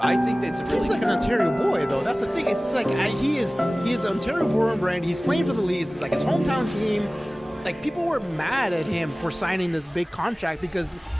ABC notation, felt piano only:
X:1
M:4/4
L:1/8
Q:1/4=72
K:Dm
V:1 name="Felt piano"
g3 f e3 d | c2 e2 d2 z2 | [D,,D,F,CFcd]8 |]
V:2 name="Felt piano"
=B,,,2 [A,DG]6 | C,,2 [F,CG]2 D,,2 [F,CF]2 | z8 |]